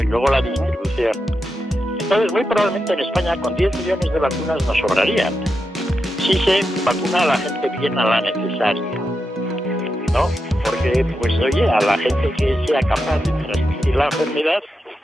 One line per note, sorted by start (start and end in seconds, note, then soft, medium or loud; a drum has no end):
0.00 0.16 B1 medium
0.00 0.57 F#3 loud
0.00 0.57 B3 medium
0.00 0.57 D#4 medium
0.00 0.57 B4 loud
0.27 0.45 B1 medium
0.27 0.86 C#5 loud
0.27 finger snap loud
0.27 closed hi-hat medium
0.56 0.74 D#2 loud
0.56 closed hi-hat medium
0.85 0.93 E3 medium
0.85 3.13 G#3 medium
0.85 3.13 E4 medium
0.85 1.43 B4 loud
0.85 5.42 B4 medium
0.85 kick loud
0.85 snare medium
0.85 closed hi-hat medium
0.99 1.08 E3 medium
1.13 1.43 G#3 medium
1.13 1.43 B3 medium
1.13 1.22 E4 medium
1.13 1.43 E4 medium
1.13 1.43 B4 medium
1.13 closed hi-hat medium
1.28 1.36 E5 medium
1.28 kick medium
1.42 1.51 E4 medium
1.42 snare medium
1.42 closed hi-hat medium
1.57 1.96 G#3 medium
1.57 1.96 B3 medium
1.57 1.96 E4 medium
1.57 1.96 B4 medium
1.71 2.02 B4 medium
1.71 kick medium
1.71 closed hi-hat medium
2.00 2.08 E3 medium
2.00 2.29 G#4 medium
2.00 snare medium
2.00 closed hi-hat medium
2.14 2.23 E3 medium
2.14 2.24 G#3 medium
2.14 2.24 B3 medium
2.14 2.24 E4 medium
2.14 2.25 B4 medium
2.29 2.88 G#3 medium
2.29 2.88 B3 medium
2.29 2.88 E4 medium
2.29 2.59 G#4 medium
2.29 2.88 B4 medium
2.29 closed hi-hat medium
2.44 2.52 E5 medium
2.58 2.66 E4 medium
2.58 3.17 E5 loud
2.58 snare medium
2.58 closed hi-hat medium
2.72 2.81 G#3 medium
2.87 2.95 E5 medium
2.87 closed hi-hat medium
3.01 3.09 E4 medium
3.15 3.55 D#2 medium
3.15 5.44 D#2 medium
3.15 3.24 D#3 medium
3.15 3.55 F#3 medium
3.15 10.04 F#3 medium
3.15 3.55 B3 medium
3.15 5.44 D#4 medium
3.15 3.55 D#4 medium
3.15 3.55 B4 medium
3.15 4.02 D#5 loud
3.15 kick loud
3.15 snare medium
3.15 closed hi-hat medium
3.30 3.38 D#3 medium
3.44 3.53 D#4 medium
3.44 closed hi-hat medium
3.59 3.67 D#5 medium
3.59 kick medium
3.73 3.93 D#2 medium
3.73 3.93 F#3 medium
3.73 3.93 B3 medium
3.73 3.93 D#4 medium
3.73 3.82 D#4 medium
3.73 3.93 B4 medium
3.73 snare medium
3.73 closed hi-hat medium
4.02 4.51 D#2 medium
4.02 4.51 F#3 medium
4.02 4.51 B3 medium
4.02 4.51 D#4 medium
4.02 4.51 B4 medium
4.02 4.33 C#5 medium
4.02 kick medium
4.02 closed hi-hat medium
4.31 4.39 D#3 medium
4.31 4.90 B4 medium
4.31 snare medium
4.31 closed hi-hat medium
4.46 4.54 D#3 medium
4.60 kick loud
4.60 snare medium
4.60 closed hi-hat medium
4.74 4.94 D#2 medium
4.74 4.94 F#3 medium
4.74 4.94 B3 medium
4.74 4.94 D#4 medium
4.74 4.94 A#4 medium
4.74 4.83 D#5 medium
4.88 4.97 D#4 medium
4.88 5.48 C#5 loud
4.88 snare medium
4.88 closed hi-hat medium
5.03 5.46 D#2 medium
5.03 5.46 F#3 medium
5.03 5.11 F#3 medium
5.03 5.46 B3 medium
5.03 5.46 D#4 medium
5.03 5.47 G#4 loud
5.18 5.26 D#5 medium
5.18 snare medium
5.18 closed hi-hat medium
5.32 5.40 D#4 medium
5.46 5.55 F#3 loud
5.46 7.46 C#4 medium
5.46 7.46 A#4 medium
5.46 6.04 A#4 medium
5.46 kick loud
5.46 snare medium
5.46 closed hi-hat medium
5.61 5.69 F#3 medium
5.75 6.05 F#3 medium
5.75 6.05 A#3 medium
5.75 6.05 C#4 medium
5.75 5.83 F#4 medium
5.75 6.05 A#4 medium
5.75 snare loud
5.75 closed hi-hat medium
5.90 5.98 A#4 medium
5.90 kick medium
6.04 6.12 F#4 medium
6.04 snare loud
6.04 closed hi-hat medium
6.18 6.58 F#3 medium
6.18 6.58 A#3 medium
6.18 6.58 C#4 medium
6.18 6.58 A#4 loud
6.18 snare loud
6.33 6.63 A#4 loud
6.33 kick loud
6.33 snare loud
6.33 closed hi-hat medium
6.47 snare loud
6.62 6.70 F#3 medium
6.62 6.90 F#4 medium
6.62 snare loud
6.62 closed hi-hat medium
6.76 6.86 F#3 medium
6.76 6.84 F#3 medium
6.76 6.86 A#3 medium
6.76 6.86 C#4 medium
6.76 6.86 A#4 medium
6.76 snare loud
6.90 7.47 F#3 medium
6.90 7.48 A#3 medium
6.90 7.48 C#4 medium
6.90 7.18 F#4 loud
6.90 7.48 F#4 medium
6.90 snare loud
6.90 closed hi-hat medium
7.05 7.13 A#4 medium
7.05 snare loud
7.19 7.28 F#4 medium
7.19 7.79 F#5 loud
7.19 snare loud
7.19 closed hi-hat loud
7.34 7.42 A#3 medium
7.34 snare loud
7.48 8.17 F#3 medium
7.48 8.18 B3 medium
7.48 10.05 D#4 medium
7.48 8.18 D#4 medium
7.48 7.57 B4 medium
7.48 10.05 B4 medium
7.48 8.18 B4 medium
7.48 closed hi-hat medium
7.63 7.71 D#4 medium
7.77 7.85 B2 loud
7.77 8.65 D#5 loud
7.92 8.00 B2 medium
8.06 8.14 D#4 medium
8.21 8.29 B4 medium
8.35 8.54 F#3 medium
8.35 8.54 B3 medium
8.35 8.43 D#4 loud
8.35 8.55 D#4 medium
8.35 8.55 G#4 medium
8.64 9.13 F#3 medium
8.64 9.13 B3 medium
8.64 9.13 D#4 medium
8.64 9.13 G#4 medium
8.64 8.94 C#5 loud
8.93 9.01 B2 medium
8.93 9.50 B4 medium
9.07 9.15 B2 medium
9.36 9.55 F#3 medium
9.36 9.55 B3 medium
9.36 9.56 D#4 medium
9.36 9.56 F#4 medium
9.36 9.44 B4 medium
9.50 9.59 D#4 medium
9.50 9.91 B4 medium
9.64 10.08 F#3 medium
9.64 9.73 F#3 medium
9.64 10.08 B3 medium
9.64 10.08 D#4 medium
9.64 10.07 G#4 loud
9.79 9.87 B4 medium
9.94 10.02 D#4 medium
10.08 10.35 E2 loud
10.08 12.36 E3 medium
10.08 10.16 G#3 loud
10.08 12.36 B3 medium
10.08 10.47 E4 medium
10.08 12.36 G#4 medium
10.08 10.28 G#4 loud
10.08 10.47 G#4 medium
10.08 10.47 B4 medium
10.08 kick loud
10.08 closed hi-hat medium
10.08 crash loud
10.22 10.31 G#3 medium
10.37 closed hi-hat medium
10.51 10.60 F#2 medium
10.51 10.59 G#4 medium
10.51 10.61 B4 medium
10.51 kick loud
10.65 11.05 E4 medium
10.65 11.05 G#4 medium
10.65 11.05 B4 medium
10.65 10.86 C#5 medium
10.65 snare medium
10.65 clap loud
10.65 closed hi-hat medium
10.80 10.89 E2 loud
10.80 10.88 B3 medium
10.94 11.12 E3 medium
10.94 11.04 B4 medium
10.94 kick loud
10.94 closed hi-hat medium
11.09 11.17 G#4 medium
11.23 11.41 E2 loud
11.23 11.32 G#3 medium
11.23 11.62 E4 medium
11.23 11.63 G#4 medium
11.23 11.63 B4 loud
11.23 closed hi-hat medium
11.38 11.46 G#3 medium
11.52 11.70 E2 loud
11.52 11.60 G#3 medium
11.52 11.72 D#5 medium
11.52 closed hi-hat medium
11.67 11.75 G#4 medium
11.81 12.20 E4 medium
11.81 11.89 E4 medium
11.81 12.20 G#4 medium
11.81 12.20 B4 medium
11.81 snare medium
11.81 clap loud
11.81 closed hi-hat loud
11.95 12.04 B3 medium
12.10 12.28 D2 loud
12.10 12.18 B4 medium
12.10 12.20 C#5 medium
12.10 closed hi-hat medium
12.24 12.33 G#3 medium
12.38 12.66 D#2 loud
12.38 14.40 D#3 medium
12.38 12.47 F#3 medium
12.38 14.40 B3 medium
12.38 12.78 D#4 medium
12.38 14.40 F#4 medium
12.38 12.78 F#4 medium
12.38 12.78 B4 medium
12.38 12.59 D#5 loud
12.38 kick loud
12.38 closed hi-hat medium
12.53 12.61 F#3 medium
12.68 closed hi-hat medium
12.82 12.91 F#2 loud
12.82 12.90 F#4 medium
12.82 12.92 C#5 medium
12.82 kick loud
12.96 13.36 D#4 medium
12.96 13.36 F#4 medium
12.96 13.36 B4 medium
12.96 13.16 D#5 medium
12.96 snare loud
12.96 clap loud
12.96 closed hi-hat loud
13.11 13.20 D#2 loud
13.11 13.19 B3 medium
13.25 13.43 D#3 loud
13.25 13.35 C#5 medium
13.25 kick loud
13.25 closed hi-hat medium
13.40 13.48 F#4 medium
13.54 13.72 D#2 loud
13.54 13.62 F#3 medium
13.54 13.93 D#4 medium
13.54 13.93 F#4 medium
13.54 13.93 B4 loud
13.54 closed hi-hat medium
13.69 13.77 F#3 medium
13.83 14.01 D#2 medium
13.83 13.91 F#3 medium
13.83 kick loud
13.83 closed hi-hat medium
13.97 14.06 F#4 medium
14.12 14.40 D#4 medium
14.12 14.20 D#4 medium
14.12 14.40 F#4 medium
14.12 14.40 A#4 medium
14.12 14.22 B4 medium
14.12 snare medium
14.12 clap loud
14.12 closed hi-hat loud
14.26 14.34 B3 medium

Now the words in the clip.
Y luego la distribución. Entonces, muy probablemente en España con 10 millones de vacunas nos sobrarían. Si se vacuna a la gente bien a la necesaria, ¿no? Porque, pues, oye, a la gente que sea capaz de transmitir la enfermedad,